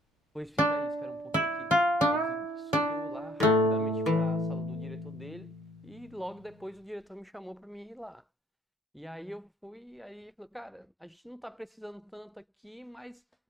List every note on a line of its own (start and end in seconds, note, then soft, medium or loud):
0.58 2.01 D4 soft
1.34 1.77 E4 soft
1.71 2.07 F4 soft
2.01 2.21 D4 soft
2.21 4.27 E4 soft
2.73 5.16 D4 medium
3.40 6.78 A2 soft
3.40 7.39 A3 soft
4.06 6.62 E3 soft